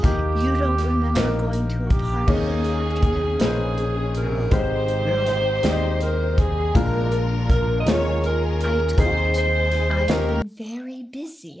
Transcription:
0.03 D#2 D#3 A#3 D#4 G4, kick, closed hi-hat
0.40 closed hi-hat
0.78 snare, closed hi-hat
1.15 A#1 A#3 D#4 A#4, snare, clap, closed hi-hat
1.53 closed hi-hat
1.86 F#4
1.90 G4, kick, closed hi-hat
2.27 D#2 D#3 A#3 C#4 D#4 G#4 C#5, kick, crash
2.64 closed hi-hat
3.02 kick, closed hi-hat
3.39 A#1 A#3 C#4 D#4 G#4 B4, snare, closed hi-hat
3.47 C5
3.78 closed hi-hat
4.15 A#4, closed hi-hat
4.51 G#1 G#2 G#3 C4 D#4 G4 B4 C5, kick, closed hi-hat
4.59 C5
4.88 closed hi-hat
5.26 snare, closed hi-hat
5.63 D#2 G#3 C4 D#4 G4 D5, snare, closed hi-hat
5.71 D#5
6.01 A#4, closed hi-hat
6.38 G#4, kick, closed hi-hat
6.75 A#1 A#2 G#3 A#3 D4 F4 A#4, kick, closed hi-hat
7.12 closed hi-hat
7.50 A#4, kick, closed hi-hat
7.80 D#5
7.86 D#2 D#3 G#3 C#4 D#4 F4 G#4 C#5, snare, closed hi-hat
7.94 A#4
8.24 C#4 F4 A#4, closed hi-hat
8.61 A#4, closed hi-hat
8.97 D#2 D#3 C4 D#4 G#4 C5, kick, closed hi-hat
9.34 D#4 G#4 C5, closed hi-hat
9.72 snare, closed hi-hat
10.08 D#2 D#3 A#3 C#4 D#4 G4 A#4 C#5, snare, closed hi-hat

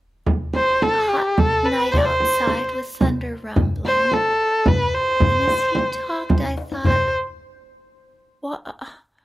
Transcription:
0.26 frame drum
0.54 C5, frame drum
0.82 A4, frame drum
1.10 G4
1.38 A4, frame drum
1.65 B4
1.92 C5, frame drum
1.97 D5
2.05 C5
2.20 frame drum
2.47 frame drum
3.01 frame drum
3.56 frame drum, tombak dum
3.85 C5, tombak tek, frame drum
4.12 A4, tombak tek, frame drum
4.66 B4, frame drum, tombak dum
4.94 C5
5.20 frame drum, tombak dum
5.48 tombak tek, frame drum
5.75 tombak tek, frame drum
6.30 tombak tek, frame drum
6.43 tombak ka
6.58 tombak tek
6.72 tombak ka
6.85 C5, tombak dum, frame drum

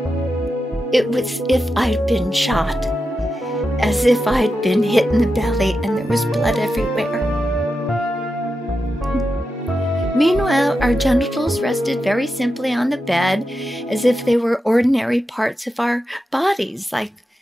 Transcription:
Already playing: C#3 B3 E4 G#4
0.05 E2 C#5
0.28 B4
0.40 B1
0.72 E1
0.95 A#4
1.17 G#4
1.39 B4
1.52 E2
1.84 D2 D3 C#4 F#4 A4 C#5
2.19 A1
2.51 D1 E5
2.86 A1
3.19 A1
3.41 B4
3.63 D2 G#4 C#5
3.86 B4
3.98 A1
4.31 D1
4.53 A4
4.75 G#4
4.98 B4
5.10 D2
5.20 G#4
5.42 A#1 A#3 F4 A#4 A5
5.77 F2
5.87 A4
6.09 A#2 A#4
6.32 D5
6.45 F1
6.54 A#4
6.77 F1 C5
6.99 D5
7.22 A#1
7.57 F2
7.89 A#2 F5
8.68 A#1
9.01 F#1 C#3 E4 F#4 C#5
9.36 C#2
9.68 F#2 E5
10.03 E1
10.35 E1
10.58 B4
10.80 F#1 G#4 C#5
11.15 C#2
11.47 F#2 G#4
11.69 A#4
12.59 C#3 B3 E4 G#4

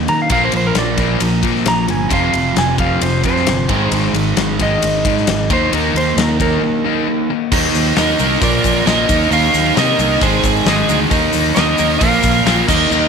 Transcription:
0.08 D#3 A#3 A#5, ride
0.22 F5
0.30 A#1 A#2 F3 A#3 F5, kick, ride
0.45 C5
0.52 A#1 A#2 F3, ride
0.57 C5
0.67 A#4
0.75 A#1 A#2 F3 D5, snare, ride
0.98 A#2 F3 A#3, kick, snare, ride
1.20 A#1 A#2 F3, ride
1.43 A#2 F3 A#3, kick, ride
1.55 snare
1.65 A#1 A#2 F3 A#5, snare, ride
1.87 G1 A#2 F3 G#5, ride
2.09 F1 F2 C3 F3, kick, ride
2.13 F5
2.33 F1 F2 C3, ride
2.56 F1 F2 C3 G#5, snare, ride
2.78 F2 C3 F3 F5, kick, ride
3.01 F1 F2 C3 C5, ride
3.24 F2 C3 F3 C5, kick, ride
3.36 snare
3.47 G1 F2 C3, snare, ride
3.69 G#1 G#2 D#3 G#3, kick, ride
3.91 G#1 G#2 D#3 G#3, ride
4.13 G#1 G#2 D#3, ride
4.37 G#1 G#2 D#3, snare, ride
4.60 G#2 D#3 G#3 D#5, kick, ride
4.82 G#1 G#2 D#3, ride
5.05 G#2 D#3 G#3, kick, ride
5.17 snare
5.27 G#1 G#2 D#3, snare, ride
5.50 D#2 D#3 A#3 D#4 C5, kick, ride
5.72 D#2 D#3 A#3 D#4 A#4, ride
5.94 D#2 D#3 A#3 C5, ride
6.17 D#2 D#3 A#3 A#4, snare, ride
6.40 D#3 A#3 D#4 A#4, kick, ride
6.63 D#3 A#3
6.84 D#3 A#3 D#4
7.08 D#3 A#3
7.30 D#3 A#3
7.52 D#2 D#3 A#3 D#4, kick, crash, shaker
7.75 D#2, snare, open hi-hat, shaker
7.96 D#2 D#3 A#3 D#4 A#4 D#5, snare, open hi-hat, shaker
8.19 C2 D#3 A#3 D#4, open hi-hat, shaker
8.41 A#1 A#2 F3 A#3 A#4 D5, kick, open hi-hat, shaker
8.64 A#1, kick, open hi-hat, shaker
8.77 shaker
8.86 A#1 A#2 F3 A#3 A#4 D#5, snare, open hi-hat, shaker
9.09 D#2 D#3 A#3 D#4, kick, open hi-hat, shaker
9.31 D#2 D#3 A#3 D#4 A#4 F5, open hi-hat, shaker
9.54 D#2, snare, open hi-hat, shaker
9.77 C3 D#3 A#3 D#4 A#4 D#5, snare, open hi-hat, shaker
9.98 C2 D#3 A#3 D#4, open hi-hat, shaker
10.21 G#1 G#2 D#3 G#3 G#4 C5, kick, open hi-hat, shaker
10.43 G#1, kick, open hi-hat, shaker
10.56 shaker
10.66 G#1 G#2 D#3 G#3 G#4 D#5, snare, open hi-hat, shaker
10.88 D2 G#2 D#3 G#3, open hi-hat, shaker
11.11 D#2 D#3 A#3 D#4, kick, open hi-hat, shaker
11.33 D#2, snare, open hi-hat, shaker
11.55 D#2 D#3 A#3 A#4 D#5, snare, open hi-hat, shaker
11.59 D#4
11.78 D#2 D#3 A#3 D#4, open hi-hat, shaker
11.99 A#1 A#4 F5, kick, open hi-hat, shaker
12.03 A#2 F3 A#3
12.23 A#1, kick, open hi-hat, shaker
12.35 shaker
12.45 A#1 A#2 F3 A#3, snare, open hi-hat, shaker
12.68 D#2 D#3 A#3 D#4 A#4 D#5, kick, crash, shaker
12.91 D#2 D#3 A#3 D#4, shaker

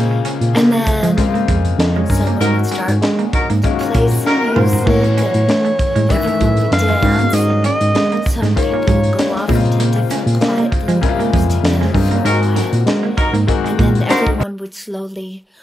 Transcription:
Already playing: A#2 C#3 G#3 A#3 C4 F4
0.11 muted clean electric guitar stroke
0.25 C#4, closed hi-hat
0.41 A#2, closed hi-hat
0.56 A#3, snare, closed hi-hat
0.73 A#3
0.87 muted clean electric guitar stroke, kick, closed hi-hat
1.03 F3 G#3, closed hi-hat
1.17 C#3 G#3 A#3 C4 F4, muted clean electric guitar stroke, kick, closed hi-hat
1.34 A#3, closed hi-hat
1.48 F2 G#3, kick, closed hi-hat
1.65 closed hi-hat
1.79 F2 D#5, snare, closed hi-hat
1.96 G#3 F4 C#5
2.10 G2 C#4 A#4, muted clean electric guitar stroke, kick, open hi-hat
2.27 A#3 C4 G#4, closed hi-hat
2.40 G#2 D#3 F#3 G#3 A#3 C#4 D#4 F#4 A#4, closed hi-hat
2.58 muted clean electric guitar stroke
2.72 G#3, closed hi-hat
2.88 G#2, closed hi-hat
3.02 G#3, snare, closed hi-hat
3.19 A#3, closed hi-hat
3.33 F#3 D#4 A#4, muted clean electric guitar stroke, kick, closed hi-hat
3.49 G#2 A#3, closed hi-hat
3.63 D#3 G#3 A#3 C#4 F4, muted clean electric guitar stroke, kick, closed hi-hat
3.71 F#4
3.81 C#4
3.94 A#2 C#4, kick, closed hi-hat
4.11 closed hi-hat
4.26 F#3 D#4 A#4, snare
4.55 G#2 D#3 G#3 A#3 C#4 F4 F#4 C5, mid tom
4.73 floor tom
4.86 A2 E3 A3 B3 C#4 F#4 C#5, kick, crash
5.04 muted clean electric guitar stroke, closed hi-hat
5.18 C#4, closed hi-hat, muted conga
5.34 A2, closed hi-hat
5.48 A3, snare, closed hi-hat, high conga
5.65 A3, closed hi-hat
5.79 muted clean electric guitar stroke, kick, closed hi-hat
5.96 A2 G#3, closed hi-hat
6.09 D#3 E3 A3 B3 C#4 E5, muted clean electric guitar stroke, kick, closed hi-hat
6.26 A3, closed hi-hat
6.41 A2 F#3, kick, closed hi-hat, muted conga, low conga
6.57 closed hi-hat
6.71 F#2 F5, snare, closed hi-hat, high conga
6.88 G#3, closed hi-hat, high conga
7.01 G#2 D#3 G#3 A#3 C#4 F4, muted clean electric guitar stroke, kick, open hi-hat
7.09 F#4
7.19 A#3, closed hi-hat
7.33 G#2 G#3 D#5, closed hi-hat
7.50 muted clean electric guitar stroke
7.64 C#4 D#5, closed hi-hat, muted conga
7.81 G#2, closed hi-hat
7.95 G#3, snare, closed hi-hat, high conga
8.12 A#3, closed hi-hat
8.26 muted clean electric guitar stroke, kick, closed hi-hat
8.42 G#2 G#3, snare, closed hi-hat
8.55 D#3 G#3 A#3 C#4 F4 C#5, muted clean electric guitar stroke, kick, closed hi-hat
8.73 A#3
8.87 G#2 F#3, kick, closed hi-hat, muted conga, low conga
9.03 closed hi-hat
9.18 snare, closed hi-hat, high conga
9.35 snare, high conga
9.47 A#2 C#3 G#3 A#3 C4 E4, kick, open hi-hat
9.55 F4
9.65 closed hi-hat
9.80 A#3, closed hi-hat, muted conga
9.96 muted clean electric guitar stroke
10.10 C#4, snare, closed hi-hat, muted conga
10.27 A#2, closed hi-hat
10.41 A#3, snare, closed hi-hat, high conga
10.58 A#3, closed hi-hat
10.72 muted clean electric guitar stroke, kick, closed hi-hat
10.88 F3 G#3, closed hi-hat
11.01 C#3 G#3 A#3 C4 E4, muted clean electric guitar stroke, kick, closed hi-hat
11.09 F4
11.19 A#3, closed hi-hat
11.33 F2 G#3, kick, closed hi-hat, muted conga, low conga
11.49 closed hi-hat
11.64 F2, snare, closed hi-hat, high conga
11.81 G#3, snare, high conga
11.93 G2 C#3 G#3 A#3 C4 F4, muted clean electric guitar stroke, kick, open hi-hat
12.11 A#3, closed hi-hat
12.24 G#2 D#3 F#3 G#3 A#3 C4 D#4 F4 A#4, closed hi-hat, muted conga
12.32 F#4
12.42 muted clean electric guitar stroke, closed hi-hat
12.56 F#3, snare, closed hi-hat, muted conga
12.73 A#2, closed hi-hat
12.86 G#3, snare, closed hi-hat, high conga
13.03 A#3
13.17 F#3 D#4 A#4, muted clean electric guitar stroke, kick, closed hi-hat
13.33 G#2 A#3, closed hi-hat
13.47 D#3 G#3 A#3 C4 F#4, muted clean electric guitar stroke, kick, closed hi-hat
13.65 G#3, closed hi-hat
13.79 A#2 A#3, kick, closed hi-hat, muted conga, low conga
13.95 closed hi-hat
14.09 F#3 D#4 A#4 C5, snare, closed hi-hat, high conga
14.27 kick, high conga
14.39 C2 D#3 G#3 A#3 C4

